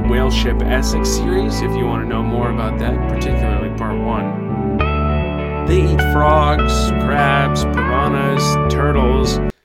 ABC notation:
X:1
M:4/4
L:1/16
Q:1/4=101
K:D
V:1 name="Pedal steel guitar"
z16 | z16 | e8 f4 e4 | d4 c4 d6 z2 |]
V:2 name="Clean electric guitar"
[A,,B]2 A,2 C2 B2 C2 B2 C2 A,2 | [B,,c]2 D2 E F c2 A,,2 A2 G2 A,2 | [D,A]2 F2 A2 F2 A2 F2 A,2 F2 | [D,A]2 F2 A2 F2 A2 F2 A,2 F2 |]
V:3 name="Analog synth pad"
[E,A,B,CG]16 | [D,A,Fc]8 [E,G,A,DG]8 | [F,A,D]16- | [F,A,D]16 |]
V:4 name="Analog synth bass" clef=bass
A,,,3 A,,,3 A,,,8 A,,,2 | B,,,3 B,,,3 B,,,2 A,,,4 z2 C,,2 | D,,3 D,,3 D,,4 D,,2 B,,,2 C,,2 | D,,3 D,,3 D,,4 D,,2 B,,,2 G,,,2 |]